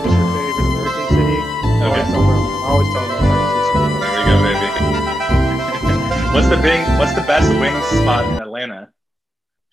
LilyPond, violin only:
\new Staff \with { instrumentName = "Violin" } { \time 4/4 \key c \major \tempo 4 = 114 c'''2 b''4 a''4 | c'''2 b''2~ | b''2 c'''2 | a''2 b''2 | }